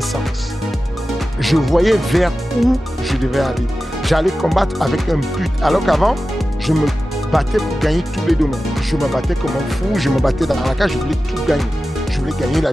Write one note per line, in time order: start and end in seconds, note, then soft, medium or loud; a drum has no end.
0.00 0.12 G#1 loud
0.00 0.13 B3 medium
0.00 0.13 D#4 medium
0.00 0.72 B4 medium
0.00 0.13 B4 medium
0.00 2.59 G#5 medium
0.00 0.72 D#6 medium
0.00 open hi-hat loud
0.00 high woodblock medium
0.15 0.36 G#1 loud
0.15 0.35 B3 medium
0.15 0.35 D#4 medium
0.15 0.35 A#4 loud
0.15 0.35 A#4 medium
0.15 closed hi-hat soft
0.26 kick loud
0.26 clap loud
0.26 closed hi-hat medium
0.38 0.59 G#1 loud
0.38 0.53 B3 medium
0.38 0.53 D#4 medium
0.38 0.53 A#4 loud
0.38 closed hi-hat soft
0.50 open hi-hat medium
0.62 0.71 G#2 loud
0.62 0.72 B3 medium
0.62 0.72 D#4 medium
0.62 0.72 A#4 loud
0.62 closed hi-hat soft
0.74 1.07 A#1 loud
0.74 1.06 G#3 medium
0.74 1.06 A#3 medium
0.74 1.06 C#4 medium
0.74 1.06 F4 medium
0.74 1.06 A#4 medium
0.74 4.48 A#4 medium
0.74 2.61 C#6 medium
0.74 kick loud
0.74 closed hi-hat medium
0.86 closed hi-hat soft
0.97 open hi-hat loud
0.97 high woodblock medium
1.09 1.18 A#1 loud
1.09 1.19 G#3 loud
1.09 1.19 A#3 medium
1.09 1.19 C#4 medium
1.09 1.19 F4 medium
1.09 1.19 A#4 loud
1.09 closed hi-hat soft
1.21 1.42 A#1 loud
1.21 1.42 G#3 loud
1.21 1.42 F4 medium
1.21 1.42 A#4 loud
1.21 kick loud
1.21 clap loud
1.21 closed hi-hat medium
1.33 closed hi-hat soft
1.44 1.66 A#1 loud
1.44 1.65 G#3 medium
1.44 1.65 A#3 medium
1.44 1.65 C#4 medium
1.44 1.65 F4 medium
1.44 1.65 A#4 medium
1.44 1.65 A#4 loud
1.44 open hi-hat medium
1.56 closed hi-hat soft
1.56 high woodblock medium
1.68 1.77 A#1 loud
1.68 1.77 G#3 medium
1.68 1.77 A#3 medium
1.68 1.77 C#4 medium
1.68 1.77 F4 medium
1.68 1.77 G#4 medium
1.68 kick loud
1.68 closed hi-hat medium
1.80 1.89 A#1 loud
1.80 1.89 G#3 medium
1.80 1.89 A#3 medium
1.80 1.89 C#4 medium
1.80 1.89 F4 medium
1.80 1.89 A#4 loud
1.80 closed hi-hat soft
1.92 2.01 A#1 medium
1.92 2.02 G#3 medium
1.92 2.02 A#3 medium
1.92 2.02 C#4 medium
1.92 2.02 F4 medium
1.92 2.02 D#5 medium
1.92 open hi-hat loud
1.92 high woodblock medium
2.03 2.25 A#1 loud
2.03 2.24 G#3 medium
2.03 2.24 A#3 medium
2.03 2.24 C#4 medium
2.03 2.24 F4 medium
2.03 2.24 C#5 loud
2.03 2.24 C#5 medium
2.03 closed hi-hat soft
2.15 kick loud
2.15 clap loud
2.15 closed hi-hat medium
2.27 2.48 A#1 loud
2.27 2.42 G#3 medium
2.27 2.42 A#3 medium
2.27 2.42 C#4 medium
2.27 2.42 F4 medium
2.27 2.42 C#5 loud
2.27 closed hi-hat soft
2.39 open hi-hat medium
2.51 2.60 A#1 loud
2.51 2.61 G#3 loud
2.51 2.61 A#3 medium
2.51 2.61 C#4 medium
2.51 2.61 F4 medium
2.51 2.61 C#5 loud
2.51 closed hi-hat soft
2.62 2.96 D#1 loud
2.62 2.95 A#3 medium
2.62 2.95 D#4 medium
2.62 2.95 F#4 medium
2.62 6.37 F#5 medium
2.62 4.50 D#6 medium
2.62 kick loud
2.62 closed hi-hat medium
2.74 closed hi-hat soft
2.86 open hi-hat loud
2.86 high woodblock medium
2.98 3.07 D#1 loud
2.98 3.08 A#3 loud
2.98 3.08 D#4 medium
2.98 3.08 F#4 loud
2.98 closed hi-hat soft
3.10 3.31 D#1 loud
3.10 3.31 A#3 medium
3.10 3.31 F#4 loud
3.10 kick loud
3.10 clap loud
3.10 closed hi-hat medium
3.22 closed hi-hat soft
3.33 3.55 D#1 loud
3.33 3.54 A#3 medium
3.33 3.54 D#4 medium
3.33 3.54 F#4 medium
3.33 open hi-hat medium
3.45 closed hi-hat soft
3.45 high woodblock medium
3.57 3.66 D#1 loud
3.57 3.66 A#3 medium
3.57 3.66 D#4 medium
3.57 3.66 F4 medium
3.57 kick loud
3.57 closed hi-hat medium
3.69 3.90 D#1 medium
3.69 3.78 A#3 medium
3.69 3.78 D#4 medium
3.69 3.78 F#4 loud
3.69 closed hi-hat soft
3.81 open hi-hat loud
3.81 high woodblock medium
3.92 4.02 D#1 loud
3.92 4.02 A#3 loud
3.92 4.02 D#4 medium
3.92 4.01 G#4 loud
3.92 4.02 G#4 loud
3.92 closed hi-hat soft
4.04 4.26 D#1 loud
4.04 4.25 A#3 medium
4.04 4.25 D#4 medium
4.04 4.25 A#4 loud
4.04 kick loud
4.04 clap loud
4.04 closed hi-hat medium
4.16 closed hi-hat soft
4.28 4.49 D#2 loud
4.28 4.49 A#3 medium
4.28 4.49 D#4 medium
4.28 4.49 G#4 medium
4.28 open hi-hat medium
4.40 closed hi-hat soft
4.50 4.85 F#1 loud
4.50 5.66 F#3 medium
4.50 5.67 A#3 medium
4.50 4.84 A#3 medium
4.50 4.84 C#4 medium
4.50 5.67 C#4 medium
4.50 4.84 F#4 medium
4.50 5.67 F#4 medium
4.50 6.39 A#4 medium
4.50 6.39 C#6 medium
4.50 kick loud
4.50 closed hi-hat medium
4.63 closed hi-hat soft
4.75 open hi-hat loud
4.75 high woodblock medium
4.87 4.96 F#1 loud
4.87 4.97 A#3 loud
4.87 4.97 C#4 medium
4.87 4.97 F#4 loud
4.87 closed hi-hat soft
4.99 5.20 F#1 loud
4.99 5.20 C#4 medium
4.99 5.20 F#4 loud
4.99 kick loud
4.99 clap loud
4.99 closed hi-hat medium
5.11 closed hi-hat soft
5.22 5.44 F#1 loud
5.22 5.43 A#3 medium
5.22 5.43 C#4 medium
5.22 5.43 F#4 medium
5.22 open hi-hat loud
5.34 closed hi-hat soft
5.34 high woodblock medium
5.46 5.55 F#1 loud
5.46 5.55 A#3 medium
5.46 5.55 C#4 medium
5.46 5.55 D#4 medium
5.46 kick loud
5.46 closed hi-hat medium
5.58 5.67 F#1 loud
5.58 5.67 A#3 medium
5.58 5.67 C#4 medium
5.58 5.67 F#4 loud
5.58 closed hi-hat soft
5.69 5.79 F#1 loud
5.69 6.37 F#3 medium
5.69 6.38 A#3 medium
5.69 5.80 A#3 medium
5.69 5.80 C#4 medium
5.69 6.38 C#4 medium
5.69 6.38 F#4 loud
5.69 5.80 A#4 medium
5.69 open hi-hat loud
5.69 high woodblock medium
5.81 6.03 F#1 loud
5.81 6.02 A#3 medium
5.81 6.02 C#4 medium
5.81 6.02 G#4 medium
5.81 6.02 G#4 loud
5.81 closed hi-hat soft
5.93 kick loud
5.93 clap loud
5.93 closed hi-hat medium
6.05 6.26 F#1 loud
6.05 6.20 A#3 medium
6.05 6.20 C#4 medium
6.05 6.20 G#4 loud
6.05 6.20 G#4 medium
6.05 closed hi-hat soft
6.17 open hi-hat medium
6.29 6.38 F#1 loud
6.29 6.39 A#3 loud
6.29 6.39 C#4 medium
6.29 6.39 G#4 loud
6.29 closed hi-hat soft
6.40 6.74 G#1 loud
6.40 7.55 G#3 medium
6.40 7.56 B3 medium
6.40 6.73 B3 medium
6.40 7.56 D#4 medium
6.40 6.73 G#4 medium
6.40 7.56 G#4 medium
6.40 8.28 B4 medium
6.40 10.15 G#5 medium
6.40 8.28 D#6 medium
6.40 kick loud
6.40 closed hi-hat medium
6.52 closed hi-hat soft
6.64 open hi-hat loud
6.64 high woodblock medium
6.76 6.85 G#1 loud
6.76 6.86 B3 loud
6.76 6.86 D#4 medium
6.76 6.86 G#4 loud
6.76 closed hi-hat soft
6.88 7.09 G#1 loud
6.88 7.09 B3 medium
6.88 7.09 D#4 medium
6.88 7.09 G#4 loud
6.88 kick loud
6.88 clap loud
6.88 closed hi-hat medium
7.00 closed hi-hat soft
7.11 7.33 G#1 loud
7.11 7.32 B3 medium
7.11 7.32 D#4 medium
7.11 7.32 G#4 medium
7.11 open hi-hat loud
7.23 closed hi-hat soft
7.23 high woodblock medium
7.35 7.44 G#1 loud
7.35 7.44 B3 medium
7.35 7.44 D#4 medium
7.35 7.44 F#4 medium
7.35 kick loud
7.35 closed hi-hat medium
7.47 7.56 G#1 loud
7.47 7.56 B3 medium
7.47 7.56 D#4 medium
7.47 7.56 G#4 loud
7.47 closed hi-hat soft
7.57 7.68 G#1 loud
7.57 8.26 G#3 medium
7.57 8.26 B3 medium
7.57 7.69 B3 medium
7.57 7.69 D#4 medium
7.57 8.27 D#4 medium
7.57 8.27 G#4 loud
7.57 7.69 B4 medium
7.57 open hi-hat loud
7.57 high woodblock medium
7.70 7.92 G#1 loud
7.70 7.91 B3 medium
7.70 7.91 D#4 medium
7.70 7.91 A#4 medium
7.70 closed hi-hat soft
7.82 kick loud
7.82 clap loud
7.82 closed hi-hat medium
7.94 8.15 G#1 loud
7.94 8.09 B3 medium
7.94 8.09 D#4 medium
7.94 8.09 A#4 loud
7.94 closed hi-hat soft
8.06 open hi-hat loud
8.18 8.27 G#2 loud
8.18 8.28 B3 loud
8.18 8.28 D#4 medium
8.18 8.28 A#4 loud
8.18 closed hi-hat soft
8.28 8.63 A#1 loud
8.28 9.44 G#3 medium
8.28 8.62 G#3 medium
8.28 9.45 A#3 medium
8.28 8.62 A#3 medium
8.28 8.62 C#4 medium
8.28 9.45 C#4 medium
8.28 8.62 F4 medium
8.28 9.45 F4 medium
8.28 8.62 A#4 medium
8.28 12.04 A#4 medium
8.28 10.17 C#6 medium
8.28 kick loud
8.28 closed hi-hat medium
8.41 closed hi-hat soft
8.53 open hi-hat loud
8.53 high woodblock medium
8.65 8.74 A#1 loud
8.65 8.75 G#3 loud
8.65 8.75 A#3 medium
8.65 8.75 C#4 medium
8.65 8.75 F4 medium
8.65 8.75 A#4 loud
8.65 closed hi-hat soft
8.77 8.98 A#1 loud
8.77 8.98 G#3 medium
8.77 8.98 A#3 medium
8.77 8.98 C#4 medium
8.77 8.98 F4 medium
8.77 8.98 A#4 loud
8.77 kick loud
8.77 clap loud
8.77 closed hi-hat medium
8.89 closed hi-hat soft
9.00 9.22 A#1 loud
9.00 9.21 G#3 medium
9.00 9.21 A#3 medium
9.00 9.21 C#4 medium
9.00 9.21 F4 medium
9.00 9.21 A#4 loud
9.00 open hi-hat loud
9.12 closed hi-hat soft
9.12 high woodblock medium
9.24 9.33 A#1 loud
9.24 9.33 G#3 medium
9.24 9.33 A#3 medium
9.24 9.33 C#4 medium
9.24 9.33 F4 medium
9.24 9.33 G#4 medium
9.24 kick loud
9.24 closed hi-hat medium
9.36 9.45 A#1 loud
9.36 9.45 G#3 medium
9.36 9.45 A#3 medium
9.36 9.45 C#4 medium
9.36 9.45 F4 medium
9.36 9.45 A#4 loud
9.36 closed hi-hat soft
9.46 9.57 A#1 loud
9.46 10.15 G#3 loud
9.46 9.58 G#3 medium
9.46 10.15 A#3 medium
9.46 9.58 A#3 medium
9.46 9.58 C#4 medium
9.46 10.16 C#4 medium
9.46 9.58 F4 medium
9.46 10.16 F4 loud
9.46 9.58 D#5 medium
9.46 open hi-hat loud
9.46 high woodblock medium
9.59 9.81 A#1 loud
9.59 9.79 G#3 medium
9.59 9.79 A#3 medium
9.59 9.79 C#4 medium
9.59 9.79 F4 medium
9.59 9.80 C#5 medium
9.59 closed hi-hat soft
9.71 kick loud
9.71 clap loud
9.71 closed hi-hat medium
9.83 10.04 A#1 loud
9.83 9.98 G#3 medium
9.83 9.98 A#3 medium
9.83 9.98 C#4 medium
9.83 9.98 F4 medium
9.83 9.98 C#5 loud
9.83 9.98 C#5 medium
9.83 closed hi-hat soft
9.95 open hi-hat loud
10.06 10.16 A#1 loud
10.06 10.17 G#3 medium
10.06 10.17 A#3 medium
10.06 10.17 C#4 medium
10.06 10.17 F4 medium
10.06 10.17 C#5 loud
10.06 closed hi-hat soft
10.17 10.51 D#1 loud
10.17 11.33 F#3 medium
10.17 11.34 A#3 medium
10.17 10.51 A#3 medium
10.17 10.51 D#4 medium
10.17 11.34 D#4 medium
10.17 10.51 F#4 medium
10.17 11.34 F#4 medium
10.17 12.65 F#5 medium
10.17 12.05 D#6 medium
10.17 kick loud
10.17 closed hi-hat medium
10.30 closed hi-hat soft
10.42 open hi-hat loud
10.42 high woodblock medium
10.54 10.63 D#1 loud
10.54 10.64 A#3 loud
10.54 10.64 D#4 medium
10.54 10.64 F#4 loud
10.54 closed hi-hat soft
10.66 10.87 D#1 loud
10.66 10.86 A#3 medium
10.66 10.86 D#4 medium
10.66 10.87 F#4 loud
10.66 kick loud
10.66 clap loud
10.66 closed hi-hat medium
10.78 closed hi-hat soft
10.89 11.11 D#1 loud
10.89 11.10 A#3 medium
10.89 11.10 D#4 medium
10.89 11.10 F#4 medium
10.89 11.10 F#4 loud
10.89 open hi-hat loud
11.01 closed hi-hat soft
11.01 high woodblock medium
11.13 11.22 D#1 loud
11.13 11.22 A#3 medium
11.13 11.22 D#4 medium
11.13 11.22 F4 medium
11.13 kick loud
11.13 closed hi-hat medium
11.25 11.34 D#1 loud
11.25 11.34 A#3 medium
11.25 11.34 D#4 medium
11.25 11.34 F#4 loud
11.25 closed hi-hat soft
11.36 11.46 D#1 loud
11.36 11.47 A#3 medium
11.36 11.47 D#4 medium
11.36 11.47 A#4 medium
11.36 open hi-hat loud
11.36 high woodblock medium
11.48 11.70 D#1 loud
11.48 11.68 A#3 medium
11.48 11.68 D#4 medium
11.48 11.68 G#4 loud
11.48 11.68 G#4 medium
11.48 closed hi-hat soft
11.60 kick loud
11.60 clap loud
11.60 closed hi-hat medium
11.72 11.93 D#2 medium
11.72 11.87 A#3 medium
11.72 11.87 D#4 medium
11.72 11.87 G#4 medium
11.72 11.87 G#4 loud
11.72 closed hi-hat soft
11.84 open hi-hat loud
11.95 12.05 D#1 loud
11.95 12.06 A#3 loud
11.95 12.06 D#4 medium
11.95 12.06 G#4 loud
11.95 closed hi-hat soft
12.06 12.40 F#1 loud
12.06 12.65 F#3 medium
12.06 12.65 A#3 medium
12.06 12.40 A#3 medium
12.06 12.40 C#4 medium
12.06 12.65 C#4 medium
12.06 12.40 F#4 medium
12.06 12.65 F#4 medium
12.06 12.65 A#4 medium
12.06 12.65 C#6 medium
12.06 kick loud
12.06 closed hi-hat medium
12.06 ride medium
12.19 closed hi-hat soft
12.31 open hi-hat loud
12.31 high woodblock medium
12.43 12.52 F#1 loud
12.43 12.53 A#3 loud
12.43 12.53 C#4 medium
12.43 12.53 F#4 loud
12.43 closed hi-hat soft
12.55 12.65 F#1 loud
12.55 12.65 A#3 medium
12.55 12.65 C#4 medium
12.55 12.65 F#4 loud
12.55 kick loud
12.55 clap loud
12.55 closed hi-hat medium
12.55 ride medium